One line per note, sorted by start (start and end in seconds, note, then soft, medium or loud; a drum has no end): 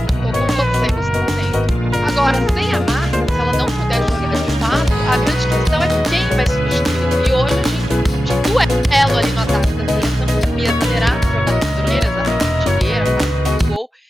0.00 3.24 A#3 medium
0.08 0.30 B1 loud
0.08 0.70 B2 medium
0.08 1.67 D#3 medium
0.08 1.67 B3 soft
0.08 1.67 F#4 medium
0.08 kick medium
0.08 closed hi-hat medium
0.33 0.47 G#1 medium
0.33 0.42 B3 medium
0.33 0.42 F#4 medium
0.33 0.42 A#4 medium
0.33 0.51 C#5 medium
0.33 0.42 D#5 medium
0.33 closed hi-hat medium
0.48 0.83 A#1 medium
0.48 0.87 B4 loud
0.48 snare medium
0.48 closed hi-hat medium
0.74 0.78 B3 medium
0.74 0.78 F#4 medium
0.74 0.78 A#4 medium
0.74 0.78 D#5 medium
0.74 closed hi-hat medium
0.81 0.90 B3 medium
0.81 0.90 F#4 medium
0.81 0.90 A#4 medium
0.81 0.90 D#5 medium
0.88 1.23 F#1 medium
0.88 1.64 A#4 medium
0.88 kick medium
0.88 closed hi-hat medium
1.14 1.18 B3 medium
1.14 1.18 F#4 medium
1.14 1.18 A#4 medium
1.14 1.18 D#5 medium
1.14 closed hi-hat medium
1.21 1.30 B3 medium
1.21 1.30 F#4 soft
1.21 1.30 A#4 soft
1.21 1.30 F#5 medium
1.28 1.50 F#1 medium
1.28 snare loud
1.28 closed hi-hat loud
1.42 snare soft
1.53 1.66 G#1 medium
1.53 1.62 B3 medium
1.53 1.62 F#4 medium
1.53 1.62 A#4 medium
1.53 1.62 D#5 medium
1.53 closed hi-hat medium
1.68 1.90 A#1 medium
1.68 2.30 A#2 medium
1.68 3.27 D3 medium
1.68 4.06 G#3 medium
1.68 3.27 F4 medium
1.68 kick medium
1.68 closed hi-hat medium
1.93 2.07 G1 medium
1.93 2.02 A#3 medium
1.93 2.02 F4 medium
1.93 2.02 G#4 medium
1.93 2.49 A#4 loud
1.93 2.02 D5 medium
1.93 closed hi-hat medium
2.08 2.43 A#1 medium
2.08 snare loud
2.08 closed hi-hat medium
2.33 2.38 A#3 medium
2.33 2.38 F4 medium
2.33 2.38 G#4 medium
2.33 2.38 F5 medium
2.33 closed hi-hat medium
2.40 2.49 A#3 medium
2.40 2.50 F4 medium
2.40 2.50 G#4 medium
2.40 2.50 A#4 medium
2.48 2.83 F2 medium
2.48 2.83 G#4 medium
2.48 kick medium
2.48 closed hi-hat medium
2.61 snare soft
2.72 2.77 A#3 medium
2.72 2.77 F4 medium
2.72 2.77 G#4 medium
2.72 2.77 D5 medium
2.72 closed hi-hat medium
2.80 2.89 A#3 medium
2.80 2.89 F4 soft
2.80 2.89 G#4 soft
2.80 2.89 F5 medium
2.88 3.10 C2 medium
2.88 snare medium
2.88 closed hi-hat loud
3.01 snare soft
3.13 3.26 D2 medium
3.13 3.21 A#3 medium
3.13 3.21 F4 medium
3.13 3.22 G#4 medium
3.13 3.20 C5 medium
3.13 3.22 D5 medium
3.13 closed hi-hat medium
3.28 3.50 D#2 medium
3.28 4.86 D#3 medium
3.28 3.89 D#3 medium
3.28 4.07 B3 medium
3.28 4.07 G#4 medium
3.28 3.67 B4 medium
3.28 kick medium
3.28 closed hi-hat medium
3.52 3.65 C#2 medium
3.52 3.61 B3 medium
3.52 3.62 D#4 medium
3.52 3.62 G#4 medium
3.52 3.62 D#5 medium
3.52 closed hi-hat medium
3.65 4.02 B1 medium
3.65 3.69 G4 medium
3.65 3.94 G#4 medium
3.65 snare loud
3.65 closed hi-hat medium
3.93 3.97 B3 medium
3.93 3.97 D#4 medium
3.93 4.48 G4 medium
3.93 3.97 G#4 medium
3.93 3.98 A#4 medium
3.93 closed hi-hat medium
4.00 4.08 B3 medium
4.00 4.08 D#4 medium
4.00 4.08 G#4 medium
4.00 4.08 D#5 medium
4.08 4.42 D#2 medium
4.08 4.69 D#3 medium
4.08 4.87 A#3 medium
4.08 4.87 C#4 medium
4.08 4.87 G4 medium
4.08 kick medium
4.08 snare soft
4.33 4.37 A#3 medium
4.33 4.37 D#4 medium
4.33 4.37 G4 medium
4.33 4.37 C#5 medium
4.33 snare medium
4.40 4.49 A#3 medium
4.40 4.49 D#4 medium
4.40 4.49 G4 medium
4.40 4.49 D#5 medium
4.48 4.69 C#2 medium
4.48 snare medium
4.61 snare medium
4.72 4.85 B1 medium
4.72 4.80 A#3 medium
4.72 4.80 D#4 medium
4.72 4.81 G4 medium
4.72 4.81 C#5 medium
4.72 snare medium
4.87 5.09 G#1 medium
4.87 5.48 G#2 medium
4.87 6.45 F#3 medium
4.87 10.39 B3 medium
4.87 5.64 B3 medium
4.87 6.45 D#4 medium
4.87 5.27 D#4 medium
4.87 6.45 G#4 medium
4.87 5.25 G#4 medium
4.87 kick medium
4.87 crash medium
4.87 tambourine medium
5.12 5.25 A#1 medium
5.12 5.20 G#3 medium
5.12 5.20 D#4 medium
5.12 5.21 F#4 medium
5.12 5.21 B4 medium
5.12 closed hi-hat medium
5.12 tambourine medium
5.27 5.61 B1 medium
5.27 6.03 D#4 medium
5.27 5.66 F#4 medium
5.27 5.66 B4 loud
5.27 snare loud
5.27 clap loud
5.27 closed hi-hat medium
5.27 tambourine medium
5.51 5.60 G#3 medium
5.51 5.60 D#4 medium
5.51 5.60 F#4 medium
5.51 5.60 A#4 medium
5.51 closed hi-hat medium
5.51 tambourine medium
5.65 6.01 D#2 loud
5.65 6.05 F#4 medium
5.65 6.43 B4 medium
5.65 6.07 D#5 loud
5.65 kick loud
5.65 closed hi-hat medium
5.65 tambourine medium
5.79 snare soft
5.91 6.00 G#3 medium
5.91 6.00 D#4 medium
5.91 6.00 F#4 medium
5.91 6.00 B4 medium
5.91 clap medium
5.91 closed hi-hat medium
5.91 tambourine medium
6.06 6.28 A#1 medium
6.06 6.44 F#4 medium
6.06 6.47 C#5 loud
6.06 snare loud
6.06 clap loud
6.06 closed hi-hat loud
6.06 tambourine loud
6.19 snare soft
6.30 6.44 B1 medium
6.30 6.39 G#3 medium
6.30 6.39 D#4 medium
6.30 6.39 F#4 medium
6.30 6.40 C#5 medium
6.30 closed hi-hat medium
6.30 tambourine soft
6.46 6.68 C#2 loud
6.46 8.04 E3 medium
6.46 9.61 C#4 medium
6.46 6.86 E4 medium
6.46 10.39 G#4 medium
6.46 6.86 G#4 medium
6.46 6.84 B4 medium
6.46 kick loud
6.46 closed hi-hat medium
6.46 tambourine medium
6.70 6.84 D#2 medium
6.70 6.79 B3 medium
6.70 6.79 E4 medium
6.70 6.79 G#4 medium
6.70 6.79 C#5 medium
6.70 closed hi-hat medium
6.70 tambourine medium
6.86 7.20 E2 medium
6.86 7.62 E4 medium
6.86 7.62 G#4 medium
6.86 7.62 B4 medium
6.86 snare loud
6.86 clap medium
6.86 closed hi-hat medium
6.86 tambourine medium
7.11 7.19 B3 medium
7.11 7.19 E4 medium
7.11 7.19 G#4 medium
7.11 7.19 C#5 medium
7.11 closed hi-hat medium
7.11 tambourine medium
7.25 7.47 B1 medium
7.25 kick loud
7.25 closed hi-hat medium
7.25 tambourine medium
7.50 7.63 C#2 medium
7.50 7.59 B3 medium
7.50 7.59 E4 medium
7.50 7.59 G#4 medium
7.50 7.59 C#5 loud
7.50 clap medium
7.50 closed hi-hat medium
7.50 tambourine medium
7.65 7.87 A#1 medium
7.65 snare loud
7.65 clap medium
7.65 closed hi-hat loud
7.65 tambourine loud
7.79 snare soft
7.90 8.03 B1 medium
7.90 7.98 B3 medium
7.90 7.99 E4 medium
7.90 7.99 G#4 medium
7.90 7.99 B4 medium
7.90 closed hi-hat medium
7.90 tambourine soft
8.05 8.26 C#2 loud
8.05 8.66 C#3 medium
8.05 9.62 F3 medium
8.05 kick loud
8.05 closed hi-hat medium
8.05 tambourine medium
8.30 8.43 B1 loud
8.30 8.38 B3 medium
8.30 8.38 F4 medium
8.30 8.38 G#4 medium
8.30 8.38 C#5 medium
8.30 closed hi-hat medium
8.30 tambourine medium
8.45 8.79 A#1 medium
8.45 snare loud
8.45 clap medium
8.45 closed hi-hat medium
8.45 tambourine loud
8.69 8.78 B3 medium
8.69 8.78 F4 medium
8.69 8.78 G#4 medium
8.69 8.78 B4 medium
8.69 closed hi-hat medium
8.69 tambourine medium
8.83 9.19 G#1 loud
8.83 kick loud
8.83 closed hi-hat medium
8.83 tambourine medium
9.08 9.17 B3 medium
9.08 9.17 F4 medium
9.08 9.17 G#4 medium
9.08 9.18 C#5 loud
9.08 clap medium
9.08 closed hi-hat medium
9.08 tambourine medium
9.24 9.45 B1 medium
9.24 snare loud
9.24 clap loud
9.24 closed hi-hat loud
9.24 tambourine loud
9.37 snare soft
9.48 9.62 C#2 loud
9.48 9.57 B3 medium
9.48 9.57 F4 medium
9.48 9.57 G#4 medium
9.48 9.57 C#5 medium
9.48 closed hi-hat medium
9.48 tambourine soft
9.63 9.85 D#2 medium
9.63 10.24 D#3 medium
9.63 10.41 D#3 medium
9.63 10.42 G#3 medium
9.63 kick medium
9.63 closed hi-hat medium
9.63 tambourine medium
9.88 10.01 C#2 medium
9.88 9.96 B3 medium
9.88 9.96 D#4 medium
9.88 9.96 G#4 medium
9.88 9.97 D#5 medium
9.88 closed hi-hat medium
9.88 tambourine medium
10.03 10.37 B1 medium
10.03 snare loud
10.03 clap medium
10.03 closed hi-hat medium
10.03 tambourine loud
10.27 10.36 B3 medium
10.27 10.36 D#4 medium
10.27 10.36 G#4 medium
10.27 10.36 D#5 medium
10.27 closed hi-hat medium
10.27 tambourine medium
10.41 10.77 D#2 loud
10.41 11.21 D#3 medium
10.41 11.04 D#3 medium
10.41 12.78 A#3 medium
10.41 11.21 C#4 medium
10.41 11.21 G4 medium
10.41 kick loud
10.41 closed hi-hat medium
10.41 tambourine medium
10.67 10.76 A#3 medium
10.67 10.76 D#4 medium
10.67 10.76 G4 medium
10.67 10.76 C#5 medium
10.67 10.82 C#5 medium
10.67 clap medium
10.67 closed hi-hat medium
10.67 tambourine medium
10.82 11.17 A#1 medium
10.82 11.06 B4 medium
10.82 snare loud
10.82 clap loud
10.82 closed hi-hat loud
10.82 tambourine loud
10.96 snare soft
11.07 11.15 A#3 medium
11.07 11.15 D#4 medium
11.07 11.84 E4 medium
11.07 11.15 G4 medium
11.07 11.47 A#4 medium
11.07 11.48 C#5 loud
11.07 11.16 D#5 medium
11.07 kick medium
11.07 closed hi-hat medium
11.07 tambourine soft
11.22 11.44 F#1 loud
11.22 12.80 E3 medium
11.22 12.80 C#4 medium
11.22 13.76 F#4 medium
11.22 kick loud
11.22 closed hi-hat medium
11.22 tambourine medium
11.47 11.60 A#1 medium
11.47 11.55 A#3 medium
11.47 11.55 E4 medium
11.47 11.56 F#4 medium
11.47 12.02 A#4 medium
11.47 11.55 C#5 medium
11.47 11.88 D#5 loud
11.47 closed hi-hat medium
11.47 tambourine medium
11.62 11.96 C#2 medium
11.62 snare loud
11.62 clap loud
11.62 closed hi-hat medium
11.62 tambourine medium
11.87 11.95 A#3 medium
11.87 11.95 E4 medium
11.87 11.95 F#4 medium
11.87 11.95 C#5 medium
11.87 12.03 E5 loud
11.87 closed hi-hat medium
11.87 tambourine medium
12.01 12.36 A#1 medium
12.01 12.78 E4 medium
12.01 12.26 A#4 medium
12.01 12.28 C#5 medium
12.01 kick loud
12.01 closed hi-hat medium
12.01 tambourine medium
12.26 12.35 A#3 medium
12.26 12.35 E4 medium
12.26 12.35 F#4 medium
12.26 12.78 A#4 medium
12.26 12.35 D#5 medium
12.26 12.67 D#5 loud
12.26 clap medium
12.26 closed hi-hat medium
12.26 tambourine medium
12.41 12.62 E1 medium
12.41 snare loud
12.41 clap loud
12.41 closed hi-hat loud
12.41 tambourine loud
12.66 12.79 F#1 medium
12.66 12.74 A#3 medium
12.66 12.74 E4 medium
12.66 12.74 F#4 medium
12.66 12.74 C#5 medium
12.66 12.82 C#5 medium
12.66 closed hi-hat medium
12.66 tambourine soft
12.81 13.02 G#1 loud
12.81 13.41 G#2 medium
12.81 13.76 D#3 medium
12.81 13.76 G#3 medium
12.81 13.76 B3 medium
12.81 13.56 D#4 medium
12.81 13.56 F#4 medium
12.81 13.57 B4 medium
12.81 kick medium
12.81 closed hi-hat medium
12.81 tambourine medium
13.05 13.19 B1 medium
13.05 13.14 B3 medium
13.05 13.14 F#4 medium
13.05 13.14 G#4 medium
13.05 13.14 D#5 medium
13.05 closed hi-hat medium
13.05 tambourine medium
13.20 13.54 C#2 medium
13.20 snare loud
13.20 clap loud
13.20 closed hi-hat medium
13.20 tambourine medium
13.45 13.54 B3 medium
13.45 13.54 F#4 medium
13.45 13.54 G#4 medium
13.45 13.54 D#5 medium
13.45 closed hi-hat medium
13.45 tambourine medium
13.59 13.76 D#2 medium
13.59 kick loud
13.59 closed hi-hat medium
13.59 tambourine medium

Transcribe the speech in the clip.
Tô com você, 100%. Agora, sem a Marta, se ela não puder jogar de fato, a grande questão é quem vai substituí-la. E hoje a gente duelo ali no ataque da seleção, que é Bia Zanerato, jogadora artilheira, faz muito gol.